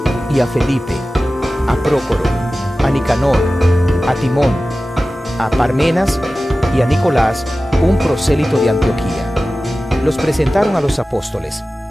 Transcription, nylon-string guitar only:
0.00 1.42 C4 medium
0.05 1.15 A#2 medium
0.05 0.31 F4 medium
0.33 0.87 F4 medium
0.88 1.12 F3 medium
0.88 1.15 F4 medium
1.15 1.70 C3 medium
1.15 2.22 G4 medium
1.42 2.22 D#4 medium
1.70 1.97 D3 medium
1.97 2.23 C3 medium
2.23 2.51 F4 medium
2.23 muted nylon-string guitar stroke medium
2.52 3.34 F4 medium
2.80 3.06 A2 medium
3.06 3.34 G2 medium
3.34 3.89 F2 medium
3.34 4.41 F3 medium
3.34 4.42 A3 medium
3.34 3.63 C4 medium
3.34 4.41 A4 medium
3.63 5.81 C4 medium
3.89 4.15 G2 medium
4.15 4.43 A2 medium
4.41 5.24 A#2 medium
4.41 4.69 F4 medium
4.71 5.53 F4 medium
4.98 muted nylon-string guitar stroke medium
5.25 5.52 A#2 medium
5.53 6.35 C3 medium
5.53 6.34 G4 medium
5.81 muted nylon-string guitar stroke medium
6.35 6.63 D#3 medium
6.35 6.60 G4 medium
6.63 7.73 A#2 medium
6.63 6.91 F4 medium
6.93 7.46 F4 medium
7.46 7.70 F3 medium
7.46 7.73 F4 medium
7.73 8.82 F2 medium
7.73 8.54 A4 medium
8.00 10.20 C4 medium
8.53 8.79 F3 medium
8.53 8.79 A4 medium
8.82 9.64 A#2 medium
8.82 9.08 F4 medium
9.09 9.92 F4 medium
9.37 9.65 A2 medium
9.66 9.92 A#2 medium
9.92 10.45 C3 medium
9.92 10.96 G4 medium
10.20 10.96 D#4 medium
10.46 10.72 D3 medium
10.72 10.96 C3 medium

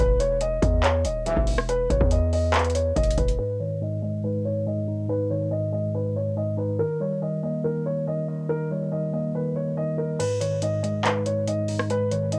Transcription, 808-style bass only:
0.00 0.60 E1 loud
0.62 1.06 E2 loud
1.05 1.35 D#1 loud
1.37 1.88 E1 loud
1.90 2.00 E1 loud
2.01 2.93 E2 loud
2.96 3.17 E1 loud
3.18 3.38 E1 loud

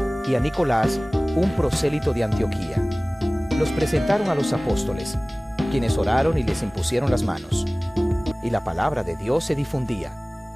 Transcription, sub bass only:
0.00 0.19 G#1 loud
0.39 0.76 G1 medium
0.84 1.08 G#1 loud
1.13 1.50 D#2 loud
1.58 1.82 C#2 medium
2.02 2.15 D#2 medium
2.32 2.57 F2 loud
2.76 3.13 F2 medium
3.21 3.46 D#2 loud
3.51 4.00 C2 loud
4.70 4.94 G#1 loud
5.14 5.51 G1 medium
5.59 5.83 G#1 loud
5.88 6.25 D#2 loud
6.33 6.57 C#2 medium
6.77 6.90 D#2 medium
7.07 7.32 F2 loud
7.52 7.89 F2 medium
7.96 8.21 D#2 loud
8.26 8.32 C2 loud

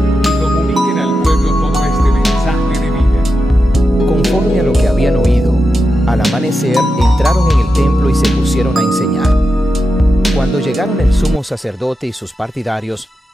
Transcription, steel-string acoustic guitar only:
4.00 4.24 D#4 medium
4.00 4.23 G#4 medium
4.24 4.49 F#4 medium
4.24 4.48 B4 medium
4.50 4.74 G#4 medium
4.50 4.73 C#5 medium
4.75 4.99 A#4 medium
4.75 4.99 D#5 medium
5.00 5.47 B4 medium
5.00 5.47 E5 medium

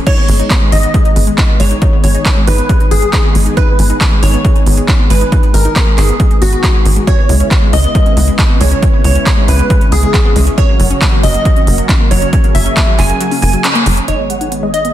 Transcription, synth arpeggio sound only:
0.07 0.13 D#4 loud
0.18 0.24 B3 medium
0.29 0.35 G#3 medium
0.40 0.50 D#4 medium
0.50 0.55 B3 medium
0.61 0.72 G#3 loud
0.72 0.79 D#4 medium
0.83 0.94 B3 medium
0.94 1.01 G#3 loud
1.05 1.12 D#4 medium
1.16 1.20 B3 medium
1.27 1.37 G#3 medium
1.38 1.42 D#4 medium
1.49 1.59 B3 loud
1.60 1.67 G#3 loud
1.71 1.78 D#4 medium
1.82 1.89 D#4 loud
1.93 2.00 B3 medium
2.04 2.11 G#3 medium
2.15 2.25 D#4 medium
2.26 2.30 B3 medium
2.37 2.47 G#3 medium
2.48 2.54 D#4 medium
2.58 2.69 B3 medium
2.69 2.76 G#3 loud
2.80 2.87 D#4 medium
2.91 2.95 B3 medium
3.02 3.13 G#3 medium
3.13 3.17 D#4 medium
3.24 3.34 B3 loud
3.35 3.42 G#3 loud
3.46 3.53 D#4 medium
3.57 3.64 D#4 loud
3.68 3.75 B3 medium
3.79 3.86 G#3 medium
3.90 4.00 D#4 medium
4.01 4.05 B3 medium
4.12 4.22 G#3 loud
4.23 4.30 D#4 medium
4.34 4.44 B3 medium
4.45 4.51 G#3 loud
4.56 4.62 D#4 medium
4.67 4.71 B3 medium
4.77 4.88 G#3 medium
4.99 5.10 B3 loud
5.10 5.17 G#3 loud
5.21 5.28 D#4 medium
5.32 5.39 D#4 loud
5.43 5.50 B3 medium
5.54 5.61 G#3 medium
5.65 5.75 D#4 medium
5.76 5.80 B3 medium
5.87 5.97 G#3 loud
5.98 6.05 D#4 medium
6.09 6.19 B3 medium
6.20 6.27 G#3 loud
6.31 6.38 D#4 medium
6.42 6.48 B3 medium
6.53 6.59 B4 medium
6.64 6.74 G#3 loud
6.75 6.79 G#5 medium
6.86 6.92 G#4 medium
6.96 7.01 G#3 medium
7.07 7.14 C#4 loud
7.18 7.25 B3 medium
7.29 7.36 G#3 medium
7.40 7.50 C#4 medium
7.51 7.55 B3 medium
7.62 7.72 G#3 loud
7.73 7.80 C#4 medium
7.84 7.94 B3 medium
7.95 8.02 G#3 loud
8.06 8.13 C#4 medium
8.17 8.21 B3 medium
8.28 8.38 G#3 medium
8.50 8.60 B3 loud
8.61 8.67 G#3 loud
8.72 8.78 C#4 medium
8.82 8.89 C#4 medium
8.93 9.00 B3 medium
9.04 9.11 G#3 medium
9.15 9.26 C#4 medium
9.26 9.30 B3 medium
9.37 9.47 G#3 loud
9.48 9.55 C#4 medium
9.59 9.69 B3 medium
9.70 9.77 G#3 loud
9.81 9.88 C#4 medium
9.92 9.96 B3 medium
10.03 10.13 G#3 medium
10.14 10.18 C#4 medium
10.25 10.35 B3 loud
10.36 10.43 G#3 loud
10.47 10.54 C#4 medium
10.58 10.65 C#4 loud
10.69 10.76 A#3 medium
10.80 10.86 F#3 medium
10.91 11.01 C#4 medium
11.02 11.06 A#3 medium
11.12 11.23 F#3 loud
11.23 11.30 C#4 medium
11.34 11.45 A#3 medium
11.45 11.52 F#3 loud
11.56 11.63 C#4 medium
11.67 11.71 A#3 medium
11.78 11.88 F#3 medium
11.89 11.93 C#4 medium
12.00 12.10 A#3 loud
12.11 12.18 F#3 loud
12.22 12.29 C#4 medium
12.33 12.40 C#4 loud
12.44 12.51 A#3 medium
12.55 12.62 F#3 medium
12.66 12.76 C#4 medium
12.77 12.81 A#3 medium
12.88 12.98 F#3 loud
12.99 13.05 C#4 medium
13.10 13.20 A#3 medium
13.21 13.27 F#3 loud
13.32 13.38 C#4 medium
13.42 13.46 A#3 medium
13.53 13.64 F#3 medium
13.64 13.68 C#4 medium
13.75 13.85 A#3 loud
13.86 13.93 F#3 loud
13.97 14.04 C#4 medium
14.08 14.15 D#4 medium
14.19 14.26 B3 medium
14.30 14.37 G#3 medium
14.41 14.51 D#4 medium
14.52 14.56 B3 medium
14.63 14.73 G#3 loud
14.74 14.81 D#4 medium
14.85 14.93 B3 medium

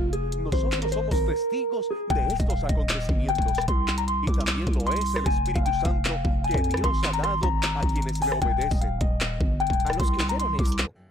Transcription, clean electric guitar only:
0.13 0.50 G#4 medium
0.52 0.80 C5 loud
0.82 0.91 A#4 medium
0.92 1.10 C5 medium
1.12 1.87 A#4 medium
1.91 2.09 G#4 medium
2.10 2.38 G5 loud
2.40 2.49 D#5 medium
2.50 2.68 F5 medium
2.69 3.25 D#5 medium
3.29 3.66 G5 medium
3.68 3.96 C6 loud
3.98 4.07 A#5 medium
4.08 4.26 C6 medium
4.27 4.83 D6 medium
4.87 5.24 C6 medium
5.26 5.54 G#5 loud
5.56 5.65 F5 medium
5.66 5.84 G5 medium
5.85 6.41 F5 medium
6.44 6.81 G#5 medium
6.84 7.12 C6 loud
7.13 7.23 A#5 medium
7.23 7.42 C6 medium
7.43 8.18 A#5 medium
8.22 8.40 G#5 medium
8.42 8.70 G5 loud
8.71 8.81 D#5 medium
8.81 8.99 F5 medium
9.01 9.57 D#5 medium
9.60 9.97 G5 medium
10.00 10.27 C6 loud
10.29 10.38 A#5 medium
10.39 10.57 C6 medium
10.59 10.88 D6 medium

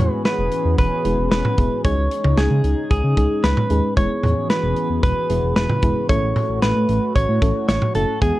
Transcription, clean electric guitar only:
0.00 0.22 C#5 loud
0.25 0.75 B4 loud
0.78 1.30 B4 medium
1.32 1.81 B4 loud
1.85 2.39 C#5 loud
2.38 2.90 G#4 medium
2.91 3.45 G#4 medium
3.44 3.93 B4 medium
3.97 4.50 C#5 loud
4.50 5.02 B4 medium
5.03 5.55 B4 medium
5.56 6.09 B4 loud
6.09 6.59 C#5 loud
6.62 7.15 B4 medium
7.16 7.67 C#5 loud
7.69 7.95 C#5 medium
7.95 8.21 A4 medium
8.22 8.39 G#4 medium

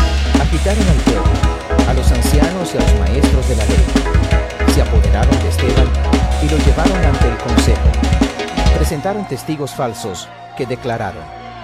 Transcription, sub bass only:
0.00 0.24 C#2 loud
0.26 0.90 C#2 medium
0.89 1.24 G#1 medium
1.25 1.33 F#2 medium
1.70 2.35 C#2 medium
2.33 2.42 G#1 loud
2.78 2.87 G#1 medium
2.87 3.13 C#2 loud
3.15 3.79 C#2 medium
3.77 4.12 G#1 medium
4.14 4.23 F#2 medium
4.59 5.24 C#2 medium
5.22 5.66 E2 medium
5.68 5.76 G#1 medium
5.77 6.03 C#2 loud
6.04 6.68 C#2 medium
6.67 7.02 G#1 medium
7.03 7.11 F#2 medium
7.49 8.14 C#2 medium
8.12 8.20 G#1 loud
8.57 8.65 G#1 medium
8.66 8.90 C#2 loud

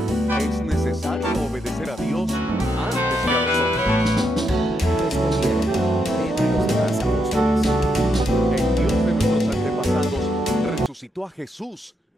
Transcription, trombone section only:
4.20 4.38 E3 medium
4.20 4.37 G3 medium
4.20 4.38 B3 medium
4.20 4.37 C#4 medium
4.39 4.50 G3 medium
4.39 4.50 B3 medium
4.39 4.49 C#4 medium
4.39 4.50 E4 medium
4.50 4.79 E3 medium
4.50 4.79 A3 medium
4.50 4.79 C#4 medium
4.50 4.79 F#4 loud
4.83 5.11 F#3 medium
4.83 5.11 C#4 medium
4.83 5.11 E4 medium
4.83 5.11 A4 loud
5.12 5.59 F#3 medium
5.12 5.59 C#4 medium
5.12 5.59 E4 medium
5.12 5.59 A4 loud
5.66 5.75 E3 medium
5.66 5.76 A3 medium
5.66 5.77 C#4 medium
5.66 5.77 G4 loud
5.76 6.07 E3 medium
5.76 6.06 A3 medium
5.76 6.05 C4 medium
5.76 6.08 F#4 loud
6.06 6.26 F#3 medium
6.06 6.26 A3 medium
6.06 6.26 C4 medium
6.06 6.26 E4 loud
6.27 6.67 F#3 medium
6.27 6.67 A3 medium
6.27 6.67 B3 medium
6.27 6.67 D#4 loud
6.70 6.89 D#3 medium
6.70 6.89 F#3 medium
6.70 6.88 A3 medium
6.70 6.88 C#4 medium
6.89 7.02 F#3 medium
6.89 7.01 A3 medium
6.89 7.01 C#4 medium
6.89 7.01 E4 medium
7.02 7.31 D3 medium
7.02 7.31 G3 medium
7.02 7.31 B3 medium
7.02 7.31 F#4 loud
7.33 7.62 G3 medium
7.33 7.62 D4 medium
7.33 7.62 F#4 loud
7.33 7.62 A4 loud
7.65 8.12 G3 medium
7.65 8.12 D4 medium
7.65 8.12 F#4 medium
7.65 8.12 A4 loud
8.16 8.21 D3 medium
8.16 8.22 F#3 medium
8.16 8.21 B3 medium
8.16 8.21 G4 medium
8.28 8.57 E3 medium
8.28 8.57 B3 medium
8.28 8.57 C4 medium
8.28 8.57 F#4 loud
8.59 8.78 G3 medium
8.59 8.78 B3 medium
8.59 8.77 C4 medium
8.59 8.78 E4 medium
8.78 9.20 F#3 medium
8.78 9.21 A3 medium
8.78 9.20 C4 medium
8.78 9.21 D4 medium
9.21 9.40 E3 medium
9.21 9.39 F#3 medium
9.21 9.39 A3 medium
9.21 9.39 C4 medium
9.40 9.53 F#3 medium
9.40 9.52 A3 medium
9.40 9.52 C4 medium
9.40 9.53 E4 medium
9.53 9.85 D3 medium
9.53 9.85 G3 medium
9.53 9.83 B3 medium
9.53 9.84 F#4 loud
9.84 10.10 F#3 medium
9.84 10.10 B3 medium
9.84 10.10 D4 medium
9.84 10.11 A4 loud
10.10 10.16 G#4 medium
10.15 10.66 G3 medium
10.15 10.66 D4 medium
10.15 10.66 F#4 medium
10.15 10.66 A4 loud
10.77 10.86 E3 medium
10.77 10.86 A3 medium
10.77 10.86 C4 medium
10.77 10.86 F#4 loud

